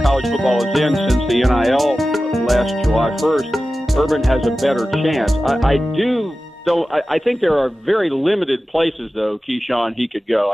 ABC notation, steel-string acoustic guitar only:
X:1
M:4/4
L:1/16
Q:"Swing 16ths" 1/4=86
K:Cm
V:1 name="Steel-string acoustic guitar"
z B, G,2 E, G, E B, C2 E E2 B, G,2 | E, G, E B, C2 E E2 B, G,2 E, G, E B, | E,2 z12 z2 |]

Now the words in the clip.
college football is in since the NIL last July 1st, Urban has a better chance. I, I do. Though I, I think there are very limited places, though, Keyshawn, he could go.